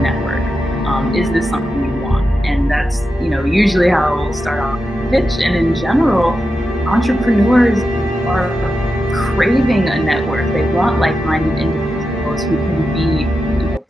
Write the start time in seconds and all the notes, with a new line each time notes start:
Already playing: G1 D2 A#2 A3 G4 A#5
2.10 G1 D2 A#2, concert bass drum
2.97 G4
4.22 A3